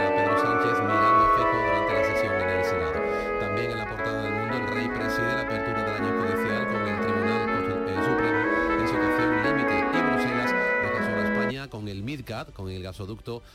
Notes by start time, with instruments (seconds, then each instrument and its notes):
Already playing: bassoon F#2, french horn D4, oboe D5, clarinet D5, flute A5
0.26 oboe E5, flute C#6
0.38 clarinet A4, oboe F#5, flute D6
0.64 clarinet B4
0.88 bassoon G#2, french horn E4, oboe E5, flute C#6
1.38 french horn E4, oboe D5, clarinet E5, flute B5
1.64 clarinet D5
1.90 bassoon A2, french horn C#4, oboe A4, clarinet C#5, flute E5
2.16 french horn B3
2.28 oboe A4, flute F#5
2.40 bassoon F#2, french horn A3, oboe B4, clarinet C#5, flute G#5
2.67 oboe A4, flute F#5
2.81 oboe F#4, flute D5
2.93 bassoon E2, french horn G#3, oboe G#4, clarinet G#4, flute E5
3.72 oboe G#4
3.86 oboe F#4
3.98 bassoon A2, clarinet C#4, french horn C#4, oboe E4, flute E5
4.24 french horn C#4, oboe G#4, flute E5
4.38 oboe A4
4.49 bassoon G#2, clarinet B3, french horn B3, oboe B4, flute E5
4.74 french horn B3, oboe G#4, flute E5
4.89 oboe F#4
4.99 bassoon A2, french horn A3, clarinet C#4, oboe E4, flute C#5
5.23 french horn A3, flute C#5
5.48 bassoon A2, french horn A3, oboe A4, flute C#5
5.73 french horn A3, oboe A4, flute C#5
5.87 oboe G#4
5.97 bassoon F#2, french horn A3, clarinet A3, oboe F#4, flute C#5
6.23 french horn A3, oboe A4, flute C#5
6.37 oboe B4
6.47 bassoon F2, french horn G#3, clarinet G#3, flute C#5, oboe C#5
6.72 french horn G#3, oboe A4, flute C#5
6.87 oboe G#4
6.97 bassoon F#2, french horn A3, clarinet A3, oboe F#4, flute C#5
7.22 french horn A3, oboe G#4, flute C#5
7.47 bassoon F#2, french horn A3, clarinet C#4, oboe A4, flute C#5
7.72 french horn A3, flute C#5
7.95 bassoon F#2, french horn A3, clarinet D#4, oboe F#4, flute D#5
8.08 french horn B3, flute F#5
8.19 french horn A3, oboe A4, flute D#5
8.32 french horn B3, oboe B4, flute F#5
8.44 bassoon E2, french horn G#3, clarinet E4, oboe C#5, flute E5
8.57 french horn B3, flute G#5
8.69 french horn G#3, oboe A4, flute E5
8.81 french horn B3, oboe G#4, flute G#5
8.93 bassoon B2, clarinet D#4, french horn D#4, oboe F#4, flute D#5
9.05 french horn B3, flute F#5
9.18 french horn D#4, oboe A4, flute D#5
9.30 french horn B3, oboe B4, flute F#5
9.43 bassoon A2, french horn A3, clarinet C#4, oboe C#5, flute D#5
9.56 french horn B3, flute F#5
9.68 french horn A3, oboe G#4, flute D#5
9.82 french horn B3, oboe F#4, flute F#5
9.93 bassoon G#2, french horn B3, clarinet B3, oboe E4, flute E5
10.18 oboe G#4
10.32 oboe A4
10.44 bassoon B2, clarinet F#3, french horn A3, oboe B4, flute D#5
10.85 oboe F#4
10.97 bassoon E2, french horn G#3, clarinet G#3, oboe E4, flute E5